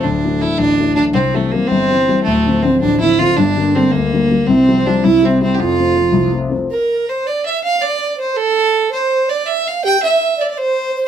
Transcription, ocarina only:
2.29 A3
2.65 C4
2.82 D4
3.03 E4
3.21 F4
3.38 D4
3.77 C4
3.94 C4
3.98 A#3
4.50 C4
4.88 D4
5.06 E4
5.28 C4
5.42 C4
5.61 F4
6.71 A#4
7.09 C5
7.27 D5
7.48 E5
7.64 F5
7.80 D5
8.02 D5
8.17 C5
8.35 A4
8.90 C5
9.28 D5
9.46 E5
9.67 F5
9.84 G4
10.00 E5
10.37 D5
10.55 C5 D5
10.96 C5

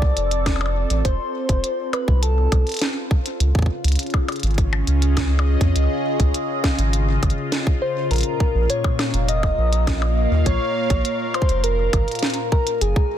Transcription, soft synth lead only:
Already playing: D5
1.05 C5
1.93 B4
2.23 A4
7.82 C5
8.11 A#4
8.70 C#5
9.29 D#5
10.46 C#5
11.35 C5
11.64 A#4
12.52 A#4
12.82 G#4

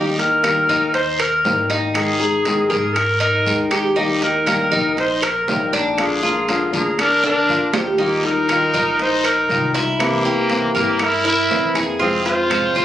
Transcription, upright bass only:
Already playing: D#2
0.70 D#2
1.45 G#1
2.71 G#2
3.45 D#2
4.73 A#1
5.48 A#1
6.74 D2
7.49 D#2
8.74 A#1
9.49 C2
10.75 G2
11.51 F2
12.76 F2

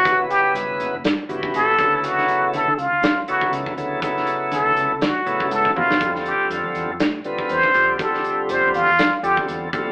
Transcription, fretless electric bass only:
0.54 G1
0.68 G1
0.80 F#1
0.94 F#1
1.04 G2
1.29 G1
1.54 F#1
1.78 D2
2.42 muted fretless electric bass stroke
2.53 D2
2.66 D3
2.77 C#2
2.91 D2
3.02 F#2
3.51 C#2
3.77 D2
4.52 D2
4.65 D2
4.76 C#2
4.90 C#2
5.01 D3
5.26 A2
5.51 G#2
5.76 F#2
6.01 F2
6.40 muted fretless electric bass stroke
6.50 F2
6.64 F3
6.75 E2
6.88 F2
7.00 A2
7.50 E2
7.75 F2
8.49 F2
8.63 F2
8.74 E2
8.89 E2
8.99 F3
9.23 F2
9.48 E2
9.73 A#1

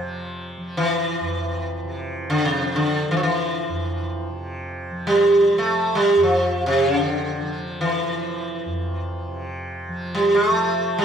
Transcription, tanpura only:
Already playing: F2 C3 F3
0.57 F3
1.20 F2
1.84 C3
2.44 F3
3.06 F3
3.69 F2
4.31 C3
4.91 F3
5.54 F3
6.16 F2
6.78 C3
7.40 F3
8.02 F3
8.65 F2
9.27 C3
9.88 F3
10.50 F3

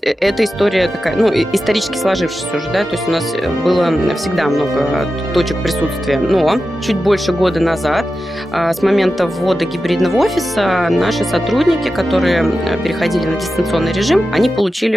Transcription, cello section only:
0.26 C4
0.54 A#3
0.68 A#3
0.81 C4
1.22 A#3
1.35 C4
1.61 D4
1.88 C4
2.14 C4
2.41 D4
2.80 D#4
2.92 F4
3.18 D4
3.44 C4
3.84 A#3
3.96 A3
4.22 G3
4.48 C4
4.88 D4
5.00 D#4
5.27 F4
5.53 D#4
5.80 D4
6.05 C4
6.47 A#3
6.59 A#3
7.14 A3
8.79 C4
9.06 A#3
9.21 A#3
9.33 C4
9.74 A#3
9.87 C4
10.13 D4
10.39 C4
10.65 C4
10.92 D4
11.32 D#4
11.45 F4
11.71 D4
11.98 C4
12.39 A#3
12.51 A3
12.76 G3
13.02 A3
13.28 G3
13.42 G3
13.54 A3
13.95 G3
14.06 A3
14.32 C4

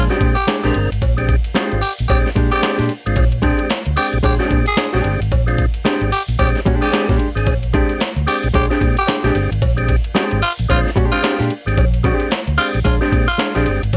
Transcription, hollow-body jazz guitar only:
0.10 G#3 D4 G4
0.47 G#3 D4 G#4
0.64 G#3 D4 G4
1.54 G#3 D4 G4
2.36 G#3 D4 G4
2.63 G#3 D4 G4
2.78 G#3 D4 G4
3.42 G#3 D4 G4
4.23 G#3 D4 G#4
4.39 G#3 D4 G4
4.77 G#3 D4 G#4
4.93 G#3 D4 G4
5.85 G#3 D4 G4
6.65 G#3 D4 G4
6.93 G#3 D4 G4
7.09 G#3 D4 G4
7.74 G#3 D4 G4
8.54 G#3 D4 G#4
8.70 G#3 D4 G4
9.09 G#3 D4 G#4
9.24 G#3 D4 G4
10.15 G#3 D4 G4
10.96 G#3 D4 G4
11.23 G#3 D4 G4
11.39 G#3 D4 G4
12.04 G#3 D4 G4
12.85 G#3 D4 G#4
13.01 G#3 D4 G4
13.38 G#3 D4 G#4
13.55 G#3 D4 G4

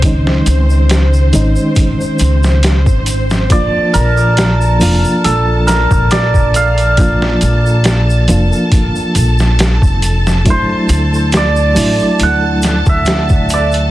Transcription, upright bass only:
Already playing: C#2
0.47 C#2
1.34 G#1
2.20 C#2
2.86 G#1
3.95 A#1
4.82 F1
5.25 A#1
5.91 A#1
7.42 A#1
8.29 F1
9.15 A#1
9.82 F1
10.89 D2
11.77 A1
12.21 D2
12.87 D2

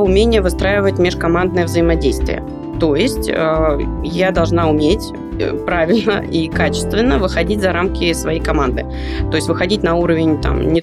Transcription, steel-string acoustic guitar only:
0.06 C3
0.34 G4
0.87 G3 E4
1.14 G4
1.40 E4
1.66 C3 G4
1.94 C5
2.19 D3
2.49 F4
3.01 A3 D4
3.29 F4
3.54 D4
3.82 E3
4.08 F3
4.36 G3
4.61 B4
5.15 D4 E4
5.42 A4
5.59 muted steel-string acoustic guitar stroke
5.71 E4
5.98 D3 B4
6.26 B4
6.52 F3 A3 C4 G4 A4
6.78 G4
7.32 A3 C4
7.58 muted steel-string acoustic guitar stroke
7.86 C4
8.14 G4
8.39 A4
8.65 C3
8.94 G4
9.46 G3 E4
9.75 muted steel-string acoustic guitar stroke
10.01 E4
10.27 C3 G4
10.55 C5

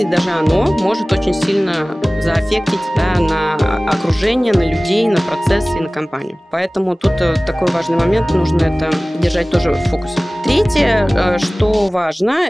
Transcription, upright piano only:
Already playing: D#3 A#3 G4 D5
0.48 A#3 D#4 G4 D5
1.10 D#3 A#3 G4 D5
2.02 G#3 D#4 G4 C5
2.96 G#3 D#4 G4 C5
3.59 G#3 D#4 G4 C5
4.55 F3 F4 G#4 D#5
5.47 F3 F4 G#4 D#5
7.03 C3 C4 A#4 D#5
7.98 C3 C4 A#4 D#5
8.28 D#3 C4 G4 D#5
8.59 D#3 C4 G4 D#5
9.52 F3 C4 G#4 D#5
10.46 F3 C4 G#4 D#5
10.78 G3 D4 F4 A#4
11.07 G3 D4 F4 A#4

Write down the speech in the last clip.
и даже оно может очень сильно заэффектить да, на окружение влияние на людей, на процессы и на компанию. Поэтому тут э, такой важный момент, нужно это держать тоже в фокусе. Третье, э, что важно,